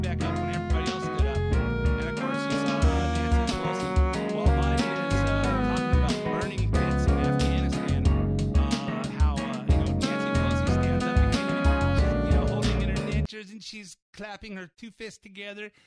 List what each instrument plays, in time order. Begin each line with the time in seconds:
Already playing: fingered electric bass E1, tine electric piano D#3 G#3 A#3 F#4
0.04 muted clean electric guitar stroke, closed hi-hat
0.20 fingered electric bass F1, tine electric piano D#3 G#3 B3 F5, clean electric guitar D#4 G#4 B4 D#5, closed hi-hat, muted conga, low conga
0.24 alto saxophone F4
0.36 muted clean electric guitar stroke, closed hi-hat, muted conga
0.53 muted clean electric guitar stroke, closed hi-hat, high conga
0.70 clean electric guitar D#4 G#4 B4 D#5, alto saxophone F#4, kick, closed hi-hat
0.86 muted clean electric guitar stroke, snare, closed hi-hat, muted conga
1.02 clean electric guitar D#4 G#4 B4 D#5, closed hi-hat, muted conga, high conga
1.19 alto saxophone G#4, muted clean electric guitar stroke, muted fingered electric bass stroke, kick, closed hi-hat, low conga
1.35 fingered electric bass F1, muted clean electric guitar stroke, closed hi-hat
1.50 fingered electric bass A#1, tine electric piano D3 G#3 A#3 F4, clean electric guitar A#3 D4 G#4 C#5, kick, closed hi-hat, muted conga
1.55 alto saxophone A#4
1.60 tine electric piano F#4
1.68 muted clean electric guitar stroke, muted conga
1.84 clean electric guitar A#3 D4 G#4 C#5, kick, closed hi-hat, high conga
2.00 muted clean electric guitar stroke, closed hi-hat
2.17 clean electric guitar A#3 D4 G#4 C#5, closed hi-hat, muted conga
2.21 alto saxophone C#4
2.33 muted clean electric guitar stroke, closed hi-hat, muted conga
2.49 tine electric piano D3 G#3 A#3 C#4, clean electric guitar A#3 D4 G#4 D5, snare, closed hi-hat, low conga
2.66 muted clean electric guitar stroke, snare, closed hi-hat
2.81 fingered electric bass D#2, tine electric piano D#3 F#3 A#3 C#4 D#4, clean electric guitar F#3 C#4 F4 A#4, alto saxophone A#3, kick, closed hi-hat, crash, muted conga
2.91 tine electric piano F4
2.99 muted clean electric guitar stroke, muted conga
3.15 muted clean electric guitar stroke, closed hi-hat, high conga
3.31 clean electric guitar F#3 C#4 F4 A#4, muted fingered electric bass stroke, kick, closed hi-hat
3.47 alto saxophone F#3, muted clean electric guitar stroke, snare, closed hi-hat, tambourine
3.64 clean electric guitar F#3 C#4 F4 A#4, high conga
3.80 muted clean electric guitar stroke, closed hi-hat, tambourine, low conga
3.96 muted clean electric guitar stroke, kick, closed hi-hat
4.12 clean electric guitar F#3 C#4 F4 A#4, alto saxophone G#3, closed hi-hat, tambourine, muted conga, high conga
4.29 muted clean electric guitar stroke, closed hi-hat
4.44 fingered electric bass C#2, tine electric piano D#3 F#3 A#3 C#4 F#4, clean electric guitar F#3 C#4 F4 A#4, kick, closed hi-hat, tambourine, high conga
4.48 alto saxophone A#3
4.62 muted clean electric guitar stroke, closed hi-hat
4.77 clean electric guitar F#3 C#4 F4 A#4, alto saxophone C#4, snare, closed hi-hat, tambourine
4.94 muted clean electric guitar stroke, snare
5.10 fingered electric bass G1, clean electric guitar F#3 C#4 F4 C5, closed hi-hat, tambourine, low conga
5.27 muted clean electric guitar stroke, closed hi-hat
5.42 fingered electric bass G#1, tine electric piano D#3 F#3 G#3 B3 F#4, clean electric guitar G#3 D#4 F#4 B4, alto saxophone B3, closed hi-hat, tambourine, muted conga
5.60 muted clean electric guitar stroke
5.76 muted clean electric guitar stroke, closed hi-hat, tambourine, high conga
5.92 fingered electric bass B1, clean electric guitar G#3 D#4 F#4 B4, kick, closed hi-hat
6.09 alto saxophone G#3, muted clean electric guitar stroke, snare, closed hi-hat, tambourine, muted conga
6.25 clean electric guitar G#3 D#4 F#4 B4, muted conga, high conga
6.41 muted clean electric guitar stroke, muted fingered electric bass stroke, closed hi-hat, tambourine, low conga
6.58 fingered electric bass G#1, muted clean electric guitar stroke, closed hi-hat
6.73 fingered electric bass C#2, tine electric piano C#3 F3 G#3 B3 F4, clean electric guitar B3 F4 G#4 C#5, alto saxophone B3, kick, closed hi-hat, tambourine, high conga
6.90 muted clean electric guitar stroke, closed hi-hat
7.06 fingered electric bass C#2, tine electric piano C#3 F3 G#3 B3 C#4, clean electric guitar B3 F4 G#4 C#5, alto saxophone B3, kick, closed hi-hat, tambourine, high conga
7.23 fingered electric bass C#3, muted clean electric guitar stroke, closed hi-hat
7.39 fingered electric bass C#2, muted clean electric guitar stroke, snare, closed hi-hat, tambourine, muted conga
7.56 muted clean electric guitar stroke, snare, muted conga
7.72 clean electric guitar B3 F4 G#4 D#5, closed hi-hat, tambourine, low conga
7.88 fingered electric bass F1, muted clean electric guitar stroke, closed hi-hat
8.05 fingered electric bass F#1, tine electric piano C#3 F#3 G#3 A#3 D#4, clean electric guitar A#3 D#4 G#4 C#5, kick, closed hi-hat, tambourine, muted conga
8.22 muted clean electric guitar stroke
8.39 muted clean electric guitar stroke, closed hi-hat, tambourine, high conga
8.54 clean electric guitar A#3 D#4 G#4 C#5, muted fingered electric bass stroke, kick, closed hi-hat
8.71 muted clean electric guitar stroke, snare, closed hi-hat, tambourine
8.87 clean electric guitar A#3 D#4 G#4 C#5, high conga
9.04 muted clean electric guitar stroke, closed hi-hat, tambourine, low conga
9.20 muted clean electric guitar stroke, kick, closed hi-hat
9.36 clean electric guitar A#3 D#4 G#4 C#5, closed hi-hat, tambourine, high conga
9.53 muted clean electric guitar stroke, closed hi-hat
9.68 fingered electric bass F1, tine electric piano C#3 F#3 G#3 A#3 D#4, clean electric guitar A#3 D#4 G#4 C#5, kick, closed hi-hat, tambourine, high conga
9.86 muted clean electric guitar stroke, closed hi-hat
10.01 alto saxophone C#4, snare, closed hi-hat, tambourine, muted conga
10.18 muted clean electric guitar stroke, snare
10.34 fingered electric bass E1, clean electric guitar A#3 D#4 G#4 D#5, closed hi-hat, tambourine, low conga
10.50 muted clean electric guitar stroke, closed hi-hat
10.66 fingered electric bass F1, tine electric piano D#3 F3 G#3 B3 F4, clean electric guitar B3 F4 G#4 D#5, alto saxophone B3, closed hi-hat, muted conga, low conga
10.83 muted clean electric guitar stroke, closed hi-hat, muted conga
10.99 alto saxophone B3, muted clean electric guitar stroke, closed hi-hat, tambourine, high conga
11.15 fingered electric bass G#1, clean electric guitar B3 F4 G#4 D#5, kick, closed hi-hat
11.32 alto saxophone C#4, muted clean electric guitar stroke, snare, closed hi-hat, tambourine
11.48 clean electric guitar B3 F4 G#4 D#5, closed hi-hat, high conga
11.64 horn section D#4 F4 G#4, muted clean electric guitar stroke, muted fingered electric bass stroke, kick, closed hi-hat, tambourine, low conga
11.81 fingered electric bass F1, muted clean electric guitar stroke, closed hi-hat
11.97 fingered electric bass A#1, tine electric piano D3 G#3 A#3 C#4 F#4, clean electric guitar A#3 D4 G#4 C#5, alto saxophone D4, kick, closed hi-hat, tambourine, muted conga, high conga
12.13 muted clean electric guitar stroke
12.29 fingered electric bass A#1, tine electric piano D3 G#3 A#3 G#4 C#5, clean electric guitar A#3 D4 G#4 C#5, kick, closed hi-hat, tambourine, high conga
12.46 fingered electric bass A#2, muted clean electric guitar stroke, closed hi-hat
12.62 fingered electric bass A#1, clean electric guitar A#3 D4 G#4 C#5, snare, closed hi-hat, tambourine, muted conga
12.79 muted clean electric guitar stroke, closed hi-hat, muted conga
12.95 clean electric guitar A#3 D4 G#4 D5, closed hi-hat, tambourine, low conga
13.11 fingered electric bass D2, muted clean electric guitar stroke, closed hi-hat